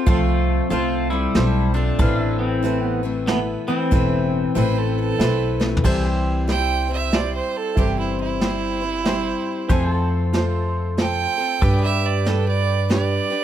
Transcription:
Already playing: pedal steel guitar C5
0.06 upright bass C2, steel-string acoustic guitar F3 A3 C4 F4 A4, pedal steel guitar A3 F4, upright piano C4 F4 A4 C5, kick, closed hi-hat
0.69 upright bass C2, steel-string acoustic guitar A3 C4 F4 A4, pedal steel guitar A3 F4, upright piano C4 F4 A4 C5, closed hi-hat
1.10 pedal steel guitar G3 E4, steel-string acoustic guitar C4 A4
1.34 upright bass B1, steel-string acoustic guitar A3 C4 A4, upright piano C4 A4 C5, snare, closed hi-hat
1.74 pedal steel guitar A3 D4, steel-string acoustic guitar C4 F4 A4
1.98 upright bass A1, steel-string acoustic guitar A2 E3 A3 C4 E4 B4, upright piano C4 E4 A4 B4, pedal steel guitar A4 F5, kick, closed hi-hat
2.22 pedal steel guitar E5
2.39 pedal steel guitar E3 C4
2.63 steel-string acoustic guitar A3 C4 E4 B4, upright piano C4 E4 A4 B4, closed hi-hat
2.82 pedal steel guitar B3
3.03 steel-string acoustic guitar A3 C4 E4 B4
3.27 pedal steel guitar E3 B3, steel-string acoustic guitar A3 E4 B4, upright piano B3 E4 A4 B4, snare, closed hi-hat
3.68 pedal steel guitar E3 C4, steel-string acoustic guitar A3 C4 E4 B4
3.91 upright bass E1, steel-string acoustic guitar A2 E3 A3 C4 E4 B4, upright piano C4 E4 A4 B4, kick, closed hi-hat
4.55 upright bass A1, steel-string acoustic guitar A3 C4 E4 B4, upright piano C4 E4 A4 B4, fiddle C5, closed hi-hat
4.78 fiddle A4
5.00 fiddle A4
5.18 upright bass B1, steel-string acoustic guitar A3 C4 E4, upright piano C4 E4 A4 B4, snare, closed hi-hat
5.23 steel-string acoustic guitar B4
5.60 steel-string acoustic guitar A3 C4 E4 B4, snare
5.77 floor tom
5.83 upright bass C2, steel-string acoustic guitar C3 E3 G3 C4 E4 C5, upright piano E4 G4 C5, pedal steel guitar A4 C5 E5, kick, crash
6.10 pedal steel guitar G4
6.47 steel-string acoustic guitar G3 C4 E4 C5, upright piano E4 G4 C5, fiddle G5, snare, closed hi-hat
6.88 steel-string acoustic guitar G3 C4 E4 C5
6.93 fiddle E5
7.11 steel-string acoustic guitar G3 C4 E4 C5, upright piano E4 G4 C5, fiddle D5, snare, closed hi-hat
7.35 fiddle C5
7.57 fiddle A4
7.75 upright bass G1, steel-string acoustic guitar C3 E3 G3 C4 E4 C5, upright piano E4 G4 C5, fiddle G4, kick, closed hi-hat
7.99 fiddle E4
8.20 fiddle E4
8.40 steel-string acoustic guitar G3 C4 E4 C5, upright piano E4 G4 C5, snare, closed hi-hat
8.81 steel-string acoustic guitar G3 C4 E4 C5
9.04 steel-string acoustic guitar G3 C4 E4 C5, upright piano E4 G4 C5, snare, closed hi-hat
9.68 upright bass F2, steel-string acoustic guitar F3 A3 C4 A4, upright piano C4 A4 C5, pedal steel guitar G4 C5 G#5, kick, closed hi-hat
9.92 pedal steel guitar A4 A5
10.33 steel-string acoustic guitar A3 C4 F4 A4, upright piano F4 A4 C5, snare, closed hi-hat
10.97 steel-string acoustic guitar A3 C4 F4 A4, upright piano F4 A4 C5, fiddle G5, snare, closed hi-hat
11.38 steel-string acoustic guitar C4 F4 A4
11.61 upright bass G2, steel-string acoustic guitar G3 D4 G4 B4, upright piano D4 G4 B4, pedal steel guitar A4 B4 D5, kick, closed hi-hat
11.84 pedal steel guitar G4, fiddle E5
12.06 fiddle D5
12.25 steel-string acoustic guitar G3 D4 G4 B4, upright piano D4 G4 B4, fiddle A4, snare, closed hi-hat
12.48 fiddle D5
12.89 steel-string acoustic guitar G3 D4 G4 B4, upright piano D4 G4 B4, fiddle D5, snare, closed hi-hat
13.30 steel-string acoustic guitar D4 G4 B4

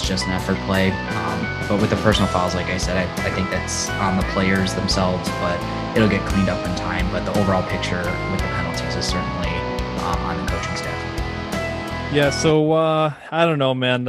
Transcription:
0.02 picked electric bass B1, overdriven electric guitar B2 F#3 B3 D4, kick, closed hi-hat
0.22 clean electric guitar B5
0.38 picked electric bass B1, overdriven electric guitar F#3 B3 D4, clean electric guitar A5, closed hi-hat
0.56 clean electric guitar B5
0.73 picked electric bass B1, overdriven electric guitar B2 F#3 B3 D4, clean electric guitar A#5, closed hi-hat
0.91 clean electric guitar A5
1.07 picked electric bass A2, clean electric guitar B3 B4 G5, overdriven electric guitar B3 D4, snare
1.11 overdriven electric guitar F#3
1.27 snare
1.41 overdriven electric guitar B2 F#3 B3 D4, clean electric guitar F#5
1.46 picked electric bass F#1
1.61 snare
1.77 picked electric bass E2, overdriven electric guitar F#3 B3 D4, clean electric guitar D4 D5, snare
1.96 snare
2.12 picked electric bass E1, overdriven electric guitar E3 G#3 B3, clean electric guitar E4 E5, kick, crash
2.16 overdriven electric guitar E4
2.47 picked electric bass E1, overdriven electric guitar G#3 B3 E4, ride
2.82 picked electric bass E1, overdriven electric guitar E3 G#3 B3, clean electric guitar D5, kick, ride
2.86 overdriven electric guitar E4
3.17 picked electric bass E1, distorted electric guitar E3, overdriven electric guitar G#3 B3 E4, clean electric guitar E4, snare, ride
3.21 clean electric guitar E5
3.51 picked electric bass E1, overdriven electric guitar E3 G#3 B3 E4, ride
3.87 picked electric bass G#1, overdriven electric guitar G#3 B3 E4, clean electric guitar F#4 F#5, ride
4.21 picked electric bass A1, overdriven electric guitar A2 E3 A3 C4, clean electric guitar E4 E5, kick, ride
4.25 overdriven electric guitar E4
4.55 picked electric bass A1, overdriven electric guitar C4 E4, ride
4.60 overdriven electric guitar A3
4.90 picked electric bass A1, overdriven electric guitar E3 A3 C4, clean electric guitar D4 D5, kick, ride
4.95 overdriven electric guitar E4
5.26 picked electric bass A1, distorted electric guitar A2 E3, overdriven electric guitar A3 C4 E4, clean electric guitar C4 C5, snare, ride
5.61 picked electric bass A1, overdriven electric guitar E3 A3 C4 E4, ride
5.95 picked electric bass A1, overdriven electric guitar A3 C4 E4, clean electric guitar D4, ride
6.00 clean electric guitar D5
6.30 picked electric bass G#1, overdriven electric guitar G#2 D#3 G#3, clean electric guitar D#4, kick, crash
6.34 overdriven electric guitar C4 D#4, clean electric guitar D#5
6.64 picked electric bass G#1, overdriven electric guitar G#3 C4 D#4, ride
6.99 picked electric bass G#1, overdriven electric guitar D#3 G#3 C4 D#4, kick, ride
7.34 picked electric bass G#1, distorted electric guitar G#2 D#3, overdriven electric guitar G#3 C4 D#4, clean electric guitar D#4 D#5, snare, ride
7.67 picked electric bass G#1, overdriven electric guitar D#3 G#3 C4 D#4, ride
8.03 picked electric bass G#1, overdriven electric guitar G#3 C4 D#4, clean electric guitar F4, ride
8.08 clean electric guitar F5
8.36 picked electric bass B1, overdriven electric guitar B2 F#3 B3 D4, kick, ride
8.40 clean electric guitar E4 E5
8.72 picked electric bass B1, overdriven electric guitar F#3 B3 D4, ride
9.08 picked electric bass B1, overdriven electric guitar B2 F#3 B3, clean electric guitar C#4, kick, ride
9.12 overdriven electric guitar D4, clean electric guitar C#5
9.43 picked electric bass B1, distorted electric guitar B2, overdriven electric guitar F#3 B3 D4, clean electric guitar B3 B4, kick
9.79 picked electric bass B1, overdriven electric guitar B2 F#3 B3 D4, kick
9.97 snare
10.13 picked electric bass B1, overdriven electric guitar F#3 B3 D4, clean electric guitar D4 D5, kick
10.48 picked electric bass E1, overdriven electric guitar E3 G#3 B3 E4, clean electric guitar E4, kick, crash
10.53 clean electric guitar E5
10.83 picked electric bass E1, overdriven electric guitar G#3 B3 E4, ride
11.17 picked electric bass E1, overdriven electric guitar E3 G#3 B3 E4, kick, ride
11.52 picked electric bass E1, distorted electric guitar E3, overdriven electric guitar B3 E4, clean electric guitar E4, snare, ride
11.56 overdriven electric guitar G#3, clean electric guitar E5
11.88 picked electric bass E1, overdriven electric guitar E3 G#3 B3, ride
11.92 overdriven electric guitar E4
12.22 picked electric bass E1, overdriven electric guitar G#3 B3 E4, clean electric guitar F#4 F#5, ride

